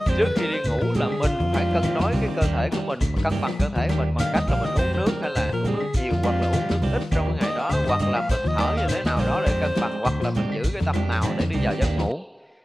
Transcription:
Already playing: D#5
0.06 F2 G#3 C4 D4 G4 C5, kick, closed hi-hat, claves, shekere
0.22 D3 B4, closed hi-hat
0.36 F3 G#3 C4 D4 G4 A#4, snare, closed hi-hat, high conga, shekere
0.52 C5, snare, closed hi-hat
0.64 D2 B4, closed hi-hat, claves, shekere
0.81 A#2 F3 A#4, closed hi-hat
0.94 G#3 C4 D4 G4 G#4, closed hi-hat, high conga, low conga, shekere
1.11 D3, claves
1.23 F4, kick, closed hi-hat, shekere
1.40 F2 D3, closed hi-hat
1.53 F3 G#3 C4 D4 G4, snare, closed hi-hat, high conga, claves, shekere
1.71 high conga
1.83 D#3 F3 G#3 C4 D4 G4, closed hi-hat, claves, shekere
1.99 F2 D3, snare, closed hi-hat
2.12 C2 G#3 C4 D4 G4, snare, open hi-hat, high conga, low conga, shekere
2.28 D#3 C4 D4 G4
2.41 D#2 G3 A#3 D4 G4, kick, closed hi-hat, claves, shekere
2.59 F3
2.72 D#3 G3 D4 G4, snare, closed hi-hat, high conga, shekere
2.89 snare
3.01 D2 D3, kick, closed hi-hat, claves, shekere
3.16 G2 D#3, kick, snare, closed hi-hat
3.29 G3 A#3 D4 G4, open hi-hat, high conga, low conga, shekere
3.47 F3, snare, claves
3.59 kick, closed hi-hat, high conga, shekere
3.75 D#2 F3, closed hi-hat
3.89 D#3 G3 A#3 D4 G4, snare, closed hi-hat, high conga, claves, shekere
4.18 D#3 G3 A#3 D4 G4 F5, snare, closed hi-hat, claves, shekere
4.34 D#2 D3 D#5, snare, closed hi-hat, high conga
4.48 A#1 G3 A#3 D4 G4 F5, kick, open hi-hat, low conga, shekere
4.64 D#3 A#3 D4 G4 D#5, muted fingered electric bass stroke, snare, closed hi-hat, low conga
4.76 F2 G#3 C4 G4 C5, muted clean electric guitar stroke, kick, closed hi-hat, claves, shekere
4.93 D3 C5, closed hi-hat
5.06 F3 G#3 C4 D4 G4 A#4, snare, closed hi-hat, high conga, low conga, shekere
5.23 C5, closed hi-hat
5.36 D2 D3 C5, closed hi-hat, claves, shekere
5.52 A#2 F3 A#4, closed hi-hat
5.65 G#3 C4 D4 G4 G#4, closed hi-hat, high conga, low conga, shekere
5.80 D3, claves
5.94 F4, kick, closed hi-hat, shekere
6.10 F2 D3, snare, closed hi-hat
6.23 F3 G#3 C4 D4 G4, closed hi-hat, high conga, claves, shekere
6.41 snare
6.52 D#3 F3 G#3 D4 G4, muted clean electric guitar stroke, closed hi-hat, claves, shekere
6.69 F2 D3, snare, closed hi-hat
6.82 C2 C4 D4 G4, muted clean electric guitar stroke, open hi-hat, high conga, low conga, shekere
6.98 D#3, snare
7.11 D#2 A#3 D4 G4, kick, closed hi-hat, claves, shekere
7.27 F3
7.40 D#3 A#3 D4 G4 D#5, snare, closed hi-hat, high conga, shekere
7.57 F5, snare
7.69 D2 D3, closed hi-hat, claves, shekere
7.73 C5
7.84 G2 D#3, snare, closed hi-hat
7.89 D#5
7.99 A#3 D4 G4 D#5, closed hi-hat, high conga, low conga, shekere
8.16 F3 F5, claves
8.29 C5, kick, snare, closed hi-hat, shekere
8.44 D#2 F3 D#5, closed hi-hat
8.59 D#3 A#3 D4 G4 D#5, closed hi-hat, high conga, claves, shekere
8.76 F5, snare
8.87 D#3 C5, snare, closed hi-hat, claves, shekere
9.04 D#2 D#5, snare, closed hi-hat
9.17 A#1 A#3 D4 G4 C5, snare, open hi-hat, high conga, low conga, shekere
9.34 D#3 D4 G4, closed hi-hat
9.46 F2 G#3 C4 D4 G4, kick, closed hi-hat, claves, shekere
9.62 D3, snare, closed hi-hat
9.75 F3 G#3 C4 D4 G4, snare, closed hi-hat, high conga, shekere
9.91 closed hi-hat
10.04 D2 D3, closed hi-hat, claves, shekere
10.21 A#2 F3, snare, closed hi-hat
10.35 G#3 C4 D4 G4, closed hi-hat, high conga, low conga, shekere
10.50 D3, claves
10.64 kick, closed hi-hat, shekere
10.80 F2 D3, snare, closed hi-hat
10.94 F3 G#3 D4 G4, closed hi-hat, high conga, claves, shekere
11.11 snare
11.22 D#3 F3 G#3 C4 D4 G4, closed hi-hat, claves, shekere
11.38 F2 D3, snare, closed hi-hat
11.52 C2 G#3 C4 D4 G4, open hi-hat, high conga, low conga, shekere
11.69 D#3 C4 D4 G4, snare
11.82 D#2 A#3 D4 G4, kick, snare, claves, shekere
11.98 F3, snare

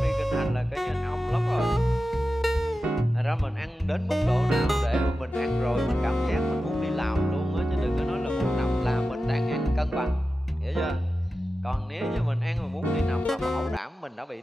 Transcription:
Already playing: C#5
0.04 G#1
0.31 D#3 G#3 C#4 F#4
0.45 A#1
0.72 F#4, muted upright bass stroke
0.87 F#1
0.94 F#4
1.28 A#1
1.57 F3 A#3 D#4 G#4
1.71 B1
1.77 A#4
2.13 C#2
2.43 A#4
2.55 D#2
2.82 D#3 G#3 C#4 F#4, muted upright bass stroke
2.97 A#2
3.39 G#2
3.65 muted upright bass stroke
3.80 F#2
4.11 D#4
4.21 B1
4.27 F#4
4.50 D#3 G#3 C#4 F#4 A#4
4.64 C#2
4.69 G#4
4.92 C#3 F#3 C4 F4
5.06 D#2
5.33 A#3 F#4
5.47 A#1
5.75 F#3 A#3 C#4 D#4 G#4 A#4
5.85 B3 F#4
5.90 C#2 C4 F#4
6.28 G#3 F4
6.32 D#2 D#3 G#3 A#3 C#4 F#4
6.61 F#3 D#4
6.74 F2
6.88 D#2
7.02 C#2
7.15 F#2 D#3 G#3 C#4 F#4
7.56 D#2 D#3 G#3 C#4 F#4
7.70 C#2
7.75 G#3 F4
7.83 A#1 A#3 F#4
7.98 C#2
8.26 C#4 A#4
8.40 C2 F#3 A#3 D#4 F#4 G#4
8.44 C4
8.81 A#1 F#4
8.86 A#3
9.09 F#4, muted upright bass stroke
9.13 A#3
9.23 A#1
9.51 D#3 G#3 C#4 F#4, muted upright bass stroke
9.66 C2
9.91 F3 A#3 D#4 F#4, muted upright bass stroke
10.06 C#2
10.48 D#2
10.75 F#3 C4 F4 A#4
10.90 F2
11.31 F#2
11.73 G#2
12.00 F3 A#3 D#4 G#4
12.16 A#2
12.56 F#2
12.83 D#3 G#3 A#3 C#4 F#4
12.99 F2
13.25 C#4 A#4, muted upright bass stroke
13.39 D#2 C4 F#4
13.67 A#3 F#4

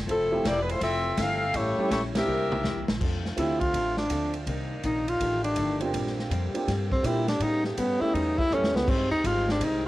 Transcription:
0.06 F1 F3 A3 C4 E4 A4, kick, ride
0.31 F3 A3 C4 E4 G4
0.43 E1 F3 A3 A#3 C4 E4 G4 D5, kick, snare, hi-hat pedal, ride
0.62 B4
0.69 A3 E4 F4 C5, ride
0.81 F1 F3 A3 C4 E4 F4 A4 E5, kick, ride
1.17 G1 F3 A3 C4 E4 A4 E5 F5, kick, snare, hi-hat pedal, ride
1.53 A1 A2 G3 A3 C#4 E4 G4 C#5, kick, ride
1.78 G3 A3 C#4 E4 G4, muted upright bass stroke
1.90 A#1 A2 G3 A3 C#4 E4 G4 C#5, kick, snare, hi-hat pedal, ride
2.15 A#3 C4 D4 E4 G4 A#4 E5, snare, ride
2.26 C2 C3 G3 A#3 E4
2.52 mid tom
2.63 E2 C3 G3 A#3 E4, snare, hi-hat pedal
2.76 C2
2.88 A#1, snare
3.00 F2 F3 A3 C4 D4 F4 A4, kick, crash
3.25 snare
3.36 D2 F3 A3 C4 D4 E4 F4 G4 A4, kick, hi-hat pedal, ride
3.60 F4, kick, ride
3.74 A1 F3 C4 D4 A4, kick, ride
3.97 D4, snare
4.10 D2 F3 C4 D4 A4, kick, hi-hat pedal, ride
4.34 ride
4.46 C2 C3 D#3 A#3 D4 D#4, kick, ride
4.83 A#1 C3 D#3 A#3 D4 D#4, kick, hi-hat pedal, ride
5.08 F4, ride
5.20 A1 F2 D#3 A3 D4 G4, kick, ride
5.44 D4, ride
5.56 G1 F2 D#3 A3 D4, kick, hi-hat pedal, ride
5.81 A#3 C4 D4 F4 G4, ride
5.92 A#1 A#2 D3 G3 A#3 C4, kick, ride
5.96 D4
6.07 snare
6.19 snare
6.30 F2 A#2 G3 C4 D4, kick, hi-hat pedal, ride
6.54 A#3 C4 D4 F4 G4, ride
6.68 G2 A#2 G3 C4 D4, kick, snare, ride
6.92 C4, kick
7.03 A#2 G3 A#3 C4 D4 E4 F4 G4, kick, hi-hat pedal, ride
7.28 D4, snare, ride
7.39 A2 C#3 G3 A3 B3 D#4, kick, ride
7.44 C#4
7.64 G3, snare
7.77 G2 A2 G3 B3 C#4, kick, hi-hat pedal, ride
8.01 A3 B3 C#4 E4 G4, muted upright bass stroke
8.14 E2 A2 G3 B3 C#4 D#4, kick, ride
8.38 E4, kick
8.50 F#2 A2 G3 A3 B3 C#4 E4 A4, hi-hat pedal
8.62 E2, snare
8.74 C#2 B3, snare
8.87 G#2 D#3 G3 G#3 C4 D#4, kick, crash
8.98 G2
9.10 D#2 D#4
9.24 G#1 G#2 G3 C4 D#4 F4, kick, hi-hat pedal, ride
9.49 D4, snare
9.59 C2 G#2 G3 C4 D#4, kick, ride
9.65 D#4

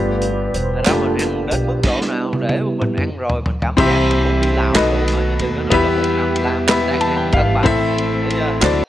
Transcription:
Already playing: G1 G2 A3 B3 D4 F4 G4 B4 D5
0.22 closed hi-hat
0.54 E1 C5, closed hi-hat
0.84 F1 A3 A#3 B3 D4 F4 G4 A4, snare, clap, closed hi-hat
0.91 B3
1.19 snare, closed hi-hat
1.51 B1 G4, closed hi-hat
1.83 G3 B3 D4 E4, kick, snare, crash
2.01 snare
2.33 high tom
2.49 high tom
2.82 mid tom
2.98 mid tom
3.30 floor tom
3.46 floor tom
3.62 floor tom
3.77 C2 C3 E3 G3 C4 E4 G4 C5 E5, kick, crash
4.11 ride bell
4.43 ride bell
4.74 B1 B2 D#3 A3 B3 D#4 F#4 A4 B4 D#5, snare, clap, ride bell
5.08 snare, ride bell
5.39 D#2, ride bell
5.70 E2 E3 G3 B3 E4 G4 B4 E5, kick, ride bell
6.04 ride bell
6.36 ride bell
6.68 B3 E4 G4 B4 E5, snare, clap, ride bell
7.01 A5, ride bell
7.17 G5
7.32 G#1 F5, kick, ride bell
7.63 A1 A2 C4 E4 A4 C5 E5, kick, ride bell
7.67 A3 C4
7.98 ride bell
8.30 ride bell
8.60 D2 D3 F#3 C4 E4 F#4 A4 C5 D5, snare, clap, ride bell
8.64 E4

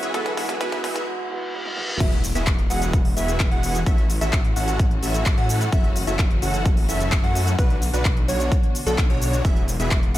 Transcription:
Already playing: E3 G#3 B3 C#4 F#4 C#5 E5, riser
0.03 B3 E4 F#4 G#4 E5, closed hi-hat
0.13 D3 E3 F#3 G#3 B3 E4 F#4 G#4 A4 B4 E5, kick, closed hi-hat
0.26 kick, closed hi-hat
0.36 E3 G#3 B3 E4 F#4 G#4 E5, kick, open hi-hat
0.49 kick, closed hi-hat
0.60 E3 G#3 B3 E4 F#4 G#4 B4 E5, kick, closed hi-hat
0.72 kick, closed hi-hat
0.83 E3 G#3 B3 E4 F#4 G#4 E5, kick, open hi-hat
0.96 kick, closed hi-hat
1.06 E3 G#3 B3 F#4, reverse cymbal
1.29 E3 G#3 B3 F#4
1.53 E3 G#3 B3 F#4
1.66 high tom
1.76 E3 G#3 B3 F#4, mid tom
1.89 mid tom
2.00 E1 E3 F#3 B3 E4 F#4 G#4 E5, kick, closed hi-hat, crash, impact, shaker
2.12 closed hi-hat
2.24 open hi-hat, shaker
2.35 E1 B3 E4 F#4 G#4 E5, closed hi-hat, shaker
2.47 kick, clap, closed hi-hat, shaker
2.59 closed hi-hat
2.70 E1 B3 E4 F#4 G#4 F#5, open hi-hat, shaker
2.82 closed hi-hat, shaker
2.93 kick, closed hi-hat, shaker
3.05 open hi-hat
3.17 E1 B3 E4 F#4 G#4 E5, open hi-hat, shaker
3.28 closed hi-hat, shaker
3.40 kick, clap, closed hi-hat, shaker
3.51 E1 B3 E4 F#4 G#4 F#5, closed hi-hat
3.63 open hi-hat, shaker
3.75 closed hi-hat, shaker
3.86 A1 A3 C#4 E4 F#4 A4 E5, kick, closed hi-hat, shaker
3.98 closed hi-hat
4.10 open hi-hat, shaker
4.21 A1 C#4 E4 F#4 A4 E5, closed hi-hat, shaker
4.33 kick, clap, closed hi-hat, shaker
4.44 closed hi-hat
4.56 A1 C#4 E4 F#4 A4 F#5, open hi-hat, shaker
4.68 closed hi-hat, shaker
4.79 kick, closed hi-hat, shaker
4.91 closed hi-hat
5.03 A1 C#4 E4 F#4 A4 E5, open hi-hat, shaker
5.14 closed hi-hat, shaker
5.26 kick, clap, closed hi-hat, shaker
5.38 A2 C#4 E4 F#4 A4 F#5, closed hi-hat
5.49 open hi-hat, shaker
5.61 closed hi-hat, shaker
5.72 F#1 E3 A3 C#4 E4 F#4 A4 E5, kick, closed hi-hat, shaker
5.84 closed hi-hat
5.96 open hi-hat, shaker
6.07 F#1 C#4 E4 F#4 A4 E5, closed hi-hat, shaker
6.19 kick, clap, closed hi-hat, shaker
6.31 closed hi-hat
6.42 F#1 C#4 E4 F#4 A4 F#5, open hi-hat, shaker
6.54 closed hi-hat, shaker
6.66 kick, closed hi-hat, shaker
6.77 open hi-hat
6.89 F#1 C#4 E4 F#4 A4 E5, open hi-hat, shaker
7.00 closed hi-hat, shaker
7.12 kick, clap, closed hi-hat, shaker
7.24 F#2 C#4 E4 F#4 A4 F#5, closed hi-hat
7.35 open hi-hat, shaker
7.47 closed hi-hat, shaker
7.58 B1 B2 D3 D4 F#4 B4, kick, closed hi-hat, shaker
7.70 closed hi-hat
7.82 open hi-hat, shaker
7.93 B1 D4 F#4 B4, closed hi-hat, shaker
8.05 kick, clap, closed hi-hat, shaker
8.17 closed hi-hat
8.28 B1 D4 F#4 C#5, open hi-hat, shaker
8.40 closed hi-hat, shaker
8.52 kick, closed hi-hat, shaker
8.63 closed hi-hat
8.75 open hi-hat, shaker
8.87 B1 D4 F#4 A4, closed hi-hat, shaker
8.98 kick, clap, closed hi-hat, shaker
9.10 B1 D4 F#4 C#5, closed hi-hat
9.22 open hi-hat, shaker
9.33 closed hi-hat, shaker
9.45 E1 E3 G#3 B3 E4 F#4 G#4 E5, kick, closed hi-hat, shaker
9.56 closed hi-hat
9.68 open hi-hat, shaker
9.80 E1 B3 E4 F#4 G#4 E5, closed hi-hat, shaker
9.91 kick, clap, closed hi-hat, shaker
10.03 closed hi-hat
10.14 E1 B3 E4 F#4 G#4 F#5, open hi-hat

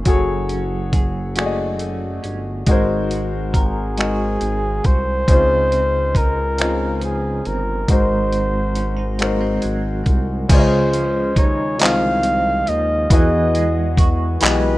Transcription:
Already playing: C#4 G#4 C5
0.04 F#1 F#3 F#4 G#4 A4, kick, closed hi-hat
0.09 C#5
0.49 C#4, closed hi-hat
0.93 G#4, kick, closed hi-hat
1.36 F#3 A3 C#4 F#4 G#4 D5, finger snap, closed hi-hat
1.46 D#5
1.79 A3, closed hi-hat
2.23 G1 C#4, closed hi-hat
2.66 G#1 G#3 D#4 F#4 A#4, kick, closed hi-hat
2.71 C5
3.10 F#4, closed hi-hat
3.53 G#4 A#4, kick, closed hi-hat
3.97 G#3 D#4 F#4 A#4, finger snap, closed hi-hat
4.01 D#5
4.40 G#1 C4, closed hi-hat
4.84 C2 F#4 C5, kick, closed hi-hat
5.28 C#2 C#3 C4 D#4 F4, kick, closed hi-hat
5.33 C5
5.71 C4, closed hi-hat
6.14 D#4 A#4, kick, closed hi-hat
6.58 C#3 C4 D#4 F4, finger snap, closed hi-hat
6.62 D#5
7.01 F3 G#4, closed hi-hat
7.45 G1 C4 A#4, closed hi-hat
7.88 G#1 G#2 G#3 D#4 F#4 A#4 C5, kick, closed hi-hat
8.32 C4, closed hi-hat
8.75 C#4, closed hi-hat
8.96 D#4
9.18 G#3 A#3 D#4 F#4 A#4, finger snap, closed hi-hat
9.22 C5
9.40 C4
9.62 G#1 F#3, closed hi-hat
10.04 C2 C4, kick, closed hi-hat
10.48 C#2 C#3 G#3 F4 C5, kick, closed hi-hat, crash
10.52 C5 D5
10.60 D#5
10.92 F3, closed hi-hat
11.35 D#2 D#4 C#5, kick, closed hi-hat
11.78 C2 D#3 F3 G#3 F4 C5 F5, closed hi-hat
11.83 D#5, clap
12.23 C4, closed hi-hat
12.66 D#2 F3 D#5, closed hi-hat
13.10 E2 E3 B3 F#4 G#4 D#5, kick, closed hi-hat
13.14 D#5
13.54 G#3, closed hi-hat
13.97 F#4, kick, closed hi-hat
14.40 B1 E3 G#3 B3 F#4 G4 B4, clap, closed hi-hat
14.44 D#5
14.50 G#4

